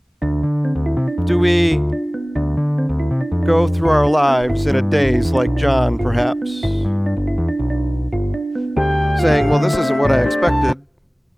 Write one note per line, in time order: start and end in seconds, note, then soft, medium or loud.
0.22 0.41 D2 medium
0.22 0.57 D4 medium
0.43 0.71 D3 medium
0.65 0.82 C4 medium
0.75 0.94 D2 medium
0.86 1.04 E4 medium
0.97 1.06 C3 medium
1.08 1.25 D4 medium
1.18 1.65 F2 medium
1.29 1.64 D4 medium
1.71 1.90 D2 medium
1.71 1.89 F4 medium
1.93 2.10 D4 medium
2.14 2.32 B3 medium
2.36 2.55 D2 medium
2.36 2.71 D4 medium
2.57 2.85 D3 medium
2.78 2.96 C4 medium
2.89 3.08 D2 medium
3.00 3.17 E4 medium
3.11 3.20 C3 medium
3.21 3.39 D4 medium
3.32 3.79 F2 medium
3.43 3.78 D4 medium
3.85 4.04 D2 medium
3.85 4.03 F4 medium
4.07 4.24 D4 medium
4.28 4.46 B3 medium
4.49 4.68 G1 medium
4.49 4.85 E4 medium
4.71 4.99 G2 medium
4.92 5.10 D4 medium
5.04 5.22 G1 medium
5.14 5.32 E4 medium
5.25 5.34 E2 medium
5.35 5.53 D4 medium
5.46 5.93 B1 medium
5.57 5.92 D4 medium
5.99 6.18 G1 medium
5.99 6.17 F4 medium
6.20 6.38 D4 medium
6.42 6.60 B3 medium
6.63 6.82 G1 medium
6.63 6.98 E4 medium
6.85 7.13 G2 medium
7.06 7.24 D4 medium
7.17 7.35 G1 medium
7.27 7.45 E4 medium
7.38 7.47 E2 medium
7.49 7.66 D4 medium
7.59 8.06 B1 medium
7.70 8.05 D4 medium
8.12 8.31 G1 medium
8.12 8.30 F4 medium
8.34 8.52 D4 medium
8.55 8.73 B3 medium
8.77 9.33 D2 medium
8.77 9.25 A3 medium
8.77 9.25 D4 medium
8.77 9.12 G4 medium
8.77 9.25 G4 medium
8.77 9.25 C5 medium
8.77 9.21 G5 medium
9.19 9.37 F4 medium
9.19 9.63 F5 medium
9.30 9.69 A3 medium
9.30 9.69 D4 medium
9.30 9.69 G4 medium
9.30 9.69 A4 medium
9.41 9.50 A1 medium
9.41 9.58 G4 medium
9.52 9.70 D3 medium
9.62 9.80 F4 medium
9.62 10.06 E5 medium
9.73 10.21 A3 medium
9.73 10.21 D4 medium
9.73 10.21 G4 medium
9.73 10.21 C5 medium
9.83 10.18 C4 medium
10.04 10.23 A1 medium
10.04 10.49 D5 medium
10.26 10.64 A3 medium
10.26 10.64 D4 medium
10.26 10.43 D4 medium
10.26 10.64 G4 medium
10.26 10.64 C5 medium
10.47 10.66 C2 medium
10.47 10.65 D4 medium
10.47 10.73 A5 medium
10.68 10.73 C3 medium
10.68 10.73 A3 medium
10.68 10.73 D4 medium
10.68 10.73 G4 medium
10.68 10.73 C5 medium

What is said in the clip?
Do we go through our lives in a daze like John, perhaps, saying, Well, this isn't what I expected,